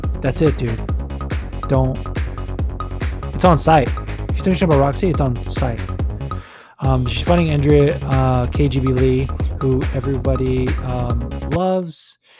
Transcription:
0.04 kick, closed hi-hat, high woodblock
0.14 F#1, closed hi-hat
0.25 F#1, open hi-hat
0.36 F#1, closed hi-hat
0.46 kick, clap, closed hi-hat, high woodblock
0.57 G#1, closed hi-hat
0.67 G#1, clap, open hi-hat
0.78 G#1, closed hi-hat
0.89 kick, closed hi-hat, high woodblock
0.99 C#2, closed hi-hat
1.10 C#2, open hi-hat
1.21 C#2, closed hi-hat, high woodblock
1.31 kick, clap, closed hi-hat
1.42 F#1, closed hi-hat
1.53 F#1, open hi-hat
1.63 F#1, closed hi-hat, high woodblock
1.74 kick, closed hi-hat
1.84 F#1, closed hi-hat
1.95 F#1, open hi-hat
2.06 F#1, closed hi-hat, high woodblock
2.16 kick, clap, closed hi-hat
2.27 F#1, closed hi-hat
2.38 F#1, open hi-hat, high woodblock
2.48 F#1, closed hi-hat
2.59 kick, closed hi-hat
2.70 F#1, closed hi-hat
2.80 F#1, open hi-hat, high woodblock
2.91 F#1, open hi-hat
3.01 kick, clap, closed hi-hat
3.12 F#1, closed hi-hat
3.23 C#2, open hi-hat, high woodblock
3.33 F#1, closed hi-hat
3.44 kick, closed hi-hat
3.55 F#1, closed hi-hat, high woodblock
3.65 F#1, open hi-hat
3.76 F#1, closed hi-hat
3.87 kick, clap, closed hi-hat
3.97 G#1, closed hi-hat, high woodblock
4.08 G#1, clap, open hi-hat
4.18 G#1, closed hi-hat
4.29 kick, closed hi-hat
4.40 C#2, closed hi-hat, high woodblock
4.50 C#2, open hi-hat
4.61 C#2, closed hi-hat
4.72 kick, clap, closed hi-hat, high woodblock
4.82 F#1, closed hi-hat
4.93 F#1, open hi-hat
5.04 F#1, closed hi-hat
5.14 kick, closed hi-hat, high woodblock
5.25 F#1, closed hi-hat
5.36 F#1, open hi-hat
5.46 F#1, closed hi-hat
5.57 kick, clap, closed hi-hat, high woodblock
5.67 F#1, closed hi-hat
5.78 F#1, clap, open hi-hat
5.89 F#1, closed hi-hat, high woodblock
5.99 kick, closed hi-hat
6.10 G#1, closed hi-hat
6.21 C#2, open hi-hat
6.31 F#1, open hi-hat, high woodblock
6.84 kick, closed hi-hat, crash
6.95 D#1, closed hi-hat
7.06 D#1, open hi-hat, high woodblock
7.16 D#1, closed hi-hat
7.27 kick, clap, closed hi-hat
7.38 F1, closed hi-hat, high woodblock
7.48 F1, open hi-hat
7.59 F1, closed hi-hat
7.70 kick, closed hi-hat
7.80 C#2, closed hi-hat, high woodblock
7.91 C#2, open hi-hat
8.01 C#2, closed hi-hat
8.12 kick, clap, closed hi-hat, high woodblock
8.23 D#1, closed hi-hat
8.33 D#1, open hi-hat
8.44 D#1, closed hi-hat
8.55 kick, closed hi-hat, high woodblock
8.65 D#1, closed hi-hat
8.76 D#1, open hi-hat
8.87 D#1, closed hi-hat, high woodblock
8.97 kick, clap, closed hi-hat
9.08 D#1, closed hi-hat
9.19 D#1, open hi-hat
9.29 D#1, closed hi-hat, high woodblock
9.40 kick, closed hi-hat
9.50 F1, closed hi-hat
9.61 C#2, open hi-hat, high woodblock
9.72 D#1, closed hi-hat
9.82 kick, clap, closed hi-hat
9.93 F#1, closed hi-hat
10.04 F#1, open hi-hat, high woodblock
10.14 F#1, closed hi-hat
10.25 kick, closed hi-hat
10.36 D#1, closed hi-hat, high woodblock
10.46 D#1, open hi-hat
10.57 D#1, closed hi-hat
10.67 kick, clap, closed hi-hat
10.78 F1, closed hi-hat, high woodblock
10.89 F1, open hi-hat
10.99 F1, closed hi-hat
11.10 kick, closed hi-hat, high woodblock
11.21 C#2, closed hi-hat
11.31 C#2, open hi-hat
11.42 C#2, closed hi-hat
11.53 kick, clap, closed hi-hat, high woodblock

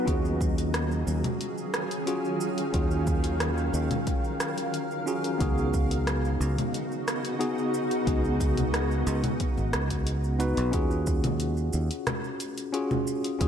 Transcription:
Already playing: F#3
0.05 D#2 D#3 C#4 F4 F#4 G#4 F5, kick, closed hi-hat, shaker
0.25 shaker
0.41 kick, shaker
0.58 closed hi-hat, shaker
0.74 cross-stick, closed hi-hat, shaker
0.91 shaker
1.07 D#2, shaker
1.24 closed hi-hat, low conga, shaker
1.41 closed hi-hat, shaker
1.58 shaker
1.74 cross-stick, closed hi-hat, shaker
1.91 closed hi-hat, shaker
2.06 C#4 F4 F#4 G#4, closed hi-hat, shaker
2.25 shaker
2.41 shaker
2.58 closed hi-hat, shaker
2.72 D#2 C#4 F4 F#4 G#4 A#4, kick, closed hi-hat, shaker
2.91 shaker
3.07 kick, shaker
3.24 closed hi-hat, shaker
3.40 cross-stick, closed hi-hat, shaker
3.58 shaker
3.74 D#2, shaker
3.91 closed hi-hat, low conga, shaker
4.07 kick, closed hi-hat, shaker
4.24 shaker
4.40 cross-stick, closed hi-hat, shaker
4.58 closed hi-hat, shaker
4.74 closed hi-hat, shaker
4.91 shaker
5.06 C#4 F4 F#4 G#4, shaker
5.24 closed hi-hat, shaker
5.38 C#2 C#3 B3 D#4 F#4 G#4, kick, closed hi-hat, shaker
5.58 shaker
5.74 kick, shaker
5.91 closed hi-hat, shaker
6.07 cross-stick, closed hi-hat, shaker
6.25 shaker
6.40 C#2, shaker
6.58 closed hi-hat, low conga, shaker
6.74 closed hi-hat, shaker
6.92 shaker
7.08 cross-stick, closed hi-hat, shaker
7.25 closed hi-hat, shaker
7.39 B3 D#4 F#4 G#4, closed hi-hat, shaker
7.58 shaker
7.74 shaker
7.91 closed hi-hat, shaker
8.05 C#2 B3 D#4 F#4 G#4, kick, closed hi-hat, shaker
8.25 shaker
8.40 kick, closed hi-hat, shaker
8.57 closed hi-hat, low conga, shaker
8.74 cross-stick, closed hi-hat, shaker
8.91 shaker
9.07 C#2, closed hi-hat, shaker
9.24 closed hi-hat, low conga, shaker
9.40 kick, closed hi-hat, shaker
9.57 G#1, shaker
9.73 C#2, cross-stick, closed hi-hat, shaker
9.90 kick, closed hi-hat, shaker
10.07 closed hi-hat, shaker
10.24 shaker
10.39 B3 D#4 F#4 B4, closed hi-hat, shaker
10.57 B1, closed hi-hat, shaker
10.72 D#2 C#4 F4 F#4 G#4, kick, closed hi-hat, shaker
10.91 shaker
11.07 kick, shaker
11.24 closed hi-hat, low conga, shaker
11.40 closed hi-hat, shaker
11.57 shaker
11.73 D#2, shaker
11.91 closed hi-hat, shaker
12.07 cross-stick, closed hi-hat, low conga, shaker
12.24 shaker
12.40 closed hi-hat, shaker
12.58 closed hi-hat, shaker
12.72 C#4 F4 F#4 G#4, closed hi-hat, shaker
12.91 low conga, shaker
13.07 shaker
13.24 closed hi-hat, shaker
13.39 D#2 C#4 F4 F#4 G#4, kick, closed hi-hat, shaker

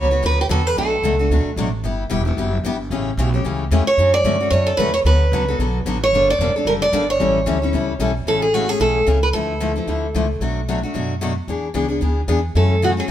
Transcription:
Already playing: C#2 C#5
0.11 B3 F#4 B4
0.22 D2 D3 F#3 B3 F#4 B4
0.41 G4
0.49 E2 D3 F#3 B3 F#4 A4 B4
0.67 B4
0.77 B1 B2 F#3 A3 D4 F#4 A4
1.03 C#2 B2 F#3 A3 D4 F#4
1.19 A3 D4 F#4
1.30 D2 B2 F#3 A3 D4 F#4
1.45 muted upright bass stroke
1.56 A1 B2 F#3 A3 D4 F#4
1.83 G1 G3 B3 E4 G4
2.10 E1 G3 B3 E4 G4
2.25 B3 E4 G4
2.37 F#1 G3 B3 E4 G4
2.64 G1 G3 B3 E4 G4
2.91 A1 C#3 E3 A3 C#4 G4
3.17 B1 C#3 E3 A3 C#4 G4
3.34 A3 C#4 G4
3.44 C#2 C#3 E3 A3 C#4 G4
3.71 E2 C#3 E3 A3 C#4 G4
3.86 C#5, muted upright bass stroke
3.97 F#2 D3 F#3 A3 C#4 F#4
4.14 D5
4.24 G2 D3 F#3 A3 C#4 F#4
4.41 A3 C#4 F#4
4.50 F#2 D3 F#3 A3 C#4 F#4 C#5
4.67 A4
4.77 E2 D3 F#3 A3 C#4 F#4 B4
4.94 C#5
5.05 D2 D3 F#3 B3 F#4 A4 B4
5.32 C#2 D3 F#3 B3 F#4 A4
5.48 B3 F#4 A4
5.59 B1 D3 F#3 B3 F#4 A4
5.86 A1 D3 F#3 B3 F#4 A4
6.04 C#5
6.13 G1 D3 G3 A#3 D4 A4
6.30 D5
6.39 E1 D3 G3 A#3 D4 A4
6.56 A#3 D4 A4
6.65 F#1 D3 G3 A#3 D4 A4 A#4
6.82 D5
6.92 G1 D3 G3 A#3 D4 A4
7.10 C#5
7.20 A1 E3 G3 C#4 E4 A4
7.46 D2 E3 G3 C#4 E4 A4
7.62 C#4 E4 A4
7.73 C#2 E3 G3 C#4 E4 A4
7.99 B1 E3 G3 C#4 E4 A4
8.26 A1 C#3 E3 A3 C#4 G#4 A4
8.42 G#4
8.54 C#3 E3 A3 C#4 F#4 G#4
8.68 A3 C#4 G#4
8.80 B1 C#3 E3 A3 C#4 G#4 A4
9.07 C#2 C#3 E3 A3 C#4 G#4
9.23 B4
9.33 D2 D3 F3 A3 E4 A4
9.60 D3 F3 A3 E4
9.76 F3 A3 E4
9.87 D2 D3 F3 A3 E4
10.14 C#2 D3 F3 A3 E4
10.40 B1 B2 F#3 A3 D4 F#4
10.68 B2 F#3 A3 D4 F#4
10.83 A3 D4 F#4
10.94 F#2 B2 F#3 A3 D4 F#4
11.21 B2 F#3 A3 D4 F#4
11.48 E2 E3 B3 D4 G#4
11.74 C#2 E3 B3 D4 G#4
11.89 B3 D4 G#4
12.01 D2 E3 B3 D4 G#4
12.28 E2 E3 B3 D4 G#4
12.55 F#2 C#3 E3 A3 C#4 F#4 A4
12.82 C#3 E3 A3 C#4 F#4
12.97 A3 C#4 F#4 G#4
13.08 C#3

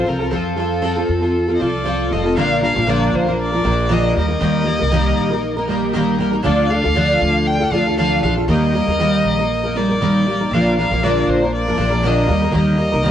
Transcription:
0.04 C2 F3 C4 F4 A4
0.08 A#4
0.19 C4 F4 A4
0.30 F2 F3 C4 F4 A4
0.35 A4
0.56 F3 C4 F4 A4
0.82 F3 C4 F4 A4
0.97 C4 F4 A4
1.09 F2
1.21 C4 F4 A4
1.48 C4 F4 A4
1.55 D#5
1.59 C2 F3 C4 F4 A4 D5
1.84 F3 C4 F4 A4
2.11 F1 F3 C4 F4 A4 D#5
2.24 C4 F4 A4
2.36 A#1 A#2 D3 F3 A#3 D4 A#4 F5
2.61 F3 A#3 D4 A#4 F5
2.75 A#1 F3 A#3 D4 A#4
2.86 A#2 D3 F3 A#3 D4 A#4 D5
3.14 A#1 C5
3.26 F3 A#3 D4 A#4
3.42 D5
3.52 F3 A#3 D4 A#4
3.63 A#1 F3 A#3 D4 A#4
3.89 A#2 D3 F3 A#3 D4 A#4 D#5
4.15 D#2 G3 A#3 D#4 A#4 D#5
4.28 A#3 D#4 A#4
4.40 D#2 D#3 G3 A#3 D#4 A#4
4.65 G3 A#3 D#4 A#4
4.79 C2 A#3 D#4 A#4
4.91 D#3 G3 A#3 D#4 A#4
5.18 A#1
5.30 A#3 D#4 A#4
5.57 A#3 D#4 A#4
5.67 G3 A#3 D#4 A#4
5.93 D#3 G3 A#3 D#4 A#4
6.18 G3 A#3 D#4 A#4
6.32 A#3 D#4 A#4
6.43 D2 D3 F3 D4 F4 A4 D5
6.68 F3 D4 F4 A4 F5
6.84 D2 D4 F4 A4
6.95 D3 F3 D4 F4 A4
7.21 D2
7.47 G5
7.60 D4 F4 A4
7.71 D2 F3 D4 F4 A4 F5
7.87 D4 F4 A4
7.97 D3 F3 D4 F4 A4 F5
8.22 A#1 F3 D4 F4 A4 F5
8.37 D4 F4 A4
8.48 D#2 D#3 G3 A#3 D#4 A#4 D#5
8.74 G3 A#3 D#4 A#4
8.87 D#2 A#3 D#4 A#4
8.99 D#3 G3 A#3 D#4 A#4
9.24 A#1
9.39 A#3 D#4 A#4
9.64 A#3 D#4 A#4
9.75 G3 A#3 D#4 A#4 D5
9.89 A#3 D#4 A#4
10.01 D#3 G3 A#3 D#4 A#4
10.26 G3 A#3 D#4 A#4
10.41 A#3 D#4 A#4
10.51 A#1 A#2 D3 F3 A#3 D4 A#4 F5
10.78 F3 A#3 D4 A#4 F5
10.91 A#1 F3 A#3 D4 A#4
11.03 A#2 D3 F3 A#3 D4 A#4 D5
11.28 A#1 C5
11.41 F3 A#3 D4 A#4
11.55 D5
11.66 F3 A#3 D4 A#4
11.77 A#1 F3 A#3 D4 A#4
11.90 F3 A#3 D4 A#4
12.02 A#2 D3 F3 A#3 D4 A#4
12.07 D#5
12.27 D#2 G3 A#3 D#4 A#4
12.42 A#3 D#4 A#4
12.51 D#2 D#3 G3 A#3 D#4 A#4
12.57 D#5
12.77 G3 A#3 D#4 A#4
12.92 C2 A#3 D#4 A#4
13.03 D#3 G3 A#3 D#4 A#4

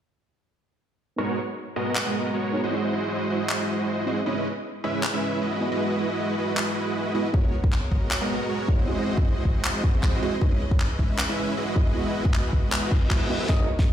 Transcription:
1.16 G#3 B3 D#4 F#4 A#4 C#5
1.20 C#5
1.76 G#3 B3 F#4 A#4 D#5
1.95 clap
2.06 G#3 B3 F#4 A#4 D#5
2.34 G#3 B3 F#4 A#4 C#5
2.52 B3 D#4 F#4 A#4 C#5
2.64 G#3 E4 F#4 C5 D#5
2.70 C4 E4 F#4 G#4 D#5
3.30 G#3 E4 F#4 C5 D#5
3.49 clap
4.06 G#3 C4 E4 F#4 G#4 C5 D#5
4.24 G#3 B3 C#4 D#4 E4 G#4 B4 C#5 D#5
4.84 G#3 C#4 E4 B4 E5
5.03 clap
5.14 G#3 C#4 E4 B4 E5
5.42 G#3 E4 F#4 B4 D#5
5.60 B3 E4 F#4 G#4 D#5
5.72 G#3 E4 F#4 B4 D#5
5.78 B3 E4 F#4 G#4 D#5
6.38 G#3 E4 F#4 B4 D#5
6.57 clap
7.14 G#3 B3 E4 F#4 G#4 B4 D#5
7.32 G#3 B3 D#4 F#4 G#4 A#4 C#5, kick
7.36 C#5
7.64 kick
7.72 clap
7.92 G#3 B3 F#4 A#4 D#5, kick
8.11 clap
8.21 G#3 B3 F#4 A#4 D#5
8.49 G#3 B3 F#4 A#4 C#5
8.67 B3 D#4 F#4 A#4 C#5, kick
8.79 G#3 E4 F#4 C5 D#5
8.86 E3 C4 E4 F#4 G#4 D#5
9.17 kick
9.45 G#3 E4 F#4 C5 D#5, kick
9.64 clap
9.84 kick
10.03 kick, clap
10.21 G#3 C4 E4 F#4 G#4 C5 D#5
10.40 G#3 B3 C#4 D#4 E4 G#4 B4 C#5 D#5, kick
10.71 kick
10.80 clap
10.99 G#3 C#4 E4 B4 E5, kick
11.18 clap
11.29 G#3 C#4 E4 B4 E5
11.57 G#3 E4 F#4 B4 D#5
11.75 B3 E4 F#4 G#4 D#5, kick
11.87 G#3 E4 F#4 B4 D#5
11.93 B3 E4 F#4 G#4 D#5
12.25 kick
12.34 clap
12.53 G#3 E4 B4 D#5, kick
12.72 clap, reverse cymbal
12.91 kick
13.11 kick, clap
13.29 G#3 B3 E4 F#4 G#4 B4 D#5 E5
13.47 G#1 C#3 G#3 B3 D#4 F#4 A#4 C#5 D#5, kick, snare, riser
13.79 kick, snare

